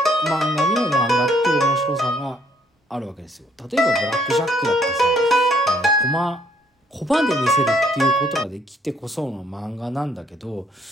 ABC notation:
X:1
M:6/8
L:1/8
Q:3/8=114
K:C#dor
V:1 name="Mandolin"
d e d c d c | B A B c2 d | z6 | z3 e d c |
A B A c B A | B c d g2 z | z4 B d | c e d c2 d |]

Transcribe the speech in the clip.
漫画にも漫画っていう面白さがあるわけですよ。例えばブラックジャックだってさ、えー、コマ、コマで見せるっていうことができてこその漫画なんだけど、